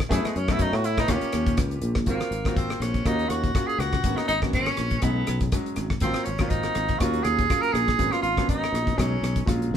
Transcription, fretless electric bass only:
0.11 0.21 F#2 loud
0.25 muted fretless electric bass stroke soft
0.36 0.56 F#2 medium
0.59 0.70 F#2 medium
0.73 1.02 A2 loud
1.08 1.19 D#2 loud
1.23 muted fretless electric bass stroke soft
1.34 1.56 D#2 medium
1.57 1.80 C#2 medium
1.82 2.05 A#1 medium
2.07 2.18 G#1 loud
2.31 2.72 G#1 medium
2.80 3.01 A#1 medium
3.05 3.26 D#2 medium
3.30 3.50 D#2 medium
3.79 3.99 C#2 medium
4.04 4.15 G#1 loud
4.29 4.69 G#1 medium
4.78 4.98 A#1 medium
5.02 5.23 B1 medium
5.28 5.48 B1 medium
5.77 5.97 G#1 medium
6.02 6.13 G#1 loud
6.27 6.67 G#1 medium
6.76 6.96 G#1 medium
7.01 7.21 D#2 medium
7.25 7.45 D#2 medium
7.74 7.94 A#1 medium
7.99 8.10 G#1 loud
8.23 8.63 G#1 medium
8.72 8.93 A#1 medium
8.98 9.18 B1 medium
9.22 9.42 B1 medium
9.47 9.70 A#1 medium
9.71 9.77 G#1 medium

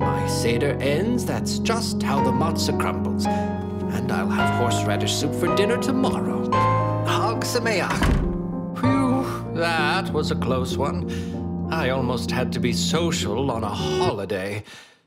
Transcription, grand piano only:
0.00 2.15 F#1 medium
0.00 2.15 F#2 soft
0.00 2.16 B4 medium
0.00 2.16 G#5 medium
0.00 2.19 B5 medium
0.30 0.74 D#4 soft
0.57 1.01 F#4 soft
0.84 1.28 G#3 soft
1.12 1.55 F#3 soft
1.38 1.65 G#3 soft
1.64 2.08 F#3 soft
1.91 2.35 G#3 soft
2.17 4.34 F#2 medium
2.17 3.20 A#4 medium
2.17 3.23 A#5 loud
2.45 2.88 D#4 soft
2.72 3.14 F#4 medium
2.98 3.41 G#3 soft
3.25 3.69 F#3 soft
3.25 4.36 G#4 medium
3.25 4.36 D#5 medium
3.25 4.39 G#5 medium
3.52 3.81 G#3 medium
3.82 4.28 F#3 medium
4.12 4.40 G#3 medium
4.39 6.49 G#1 medium
4.39 5.45 F5 loud
4.39 5.44 B5 medium
4.39 5.48 F6 loud
4.68 5.11 D#4 medium
4.95 5.38 F#4 medium
5.21 5.64 B3 medium
5.47 5.90 F#3 medium
5.47 6.49 D#5 medium
5.47 6.49 B5 medium
5.47 6.53 D#6 loud
5.75 6.01 G#3 soft
6.02 6.43 F#3 medium
6.28 6.53 B3 medium
6.52 8.79 A1 medium
6.52 8.79 C5 loud
6.52 8.80 A5 loud
6.52 8.83 C6 loud
6.79 7.23 D#4 medium
7.06 7.51 F4 medium
7.35 7.80 C4 medium
7.63 8.10 F3 soft
7.92 8.22 G3 soft
8.22 8.71 F3 soft
8.52 8.83 C4 soft
8.83 11.32 A#1 medium
8.83 13.20 D5 medium
8.83 13.20 A#5 medium
8.83 13.24 D6 medium
9.14 9.65 F4 soft
9.46 9.97 A#3 medium
9.78 10.29 F3 soft
10.09 10.60 F2 soft
10.40 10.72 F#2 soft
10.71 11.22 F3 soft
11.02 11.54 A#3 soft
11.34 11.85 F2 soft
11.65 12.16 F4 soft
11.96 12.47 A#3 soft
12.28 12.79 F3 soft
12.59 13.10 F2 soft
12.91 13.23 F#2 soft
13.22 13.70 F3 soft
13.52 13.80 A#3 soft
13.79 14.11 D#2 medium
14.05 14.11 A#2 soft

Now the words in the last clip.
my Seder ends, that's just how the matzah crumbles. And I'll have horseradish soup for dinner tomorrow. Chag Sameach. Phew, that was a close one. I almost had to be social on a holiday.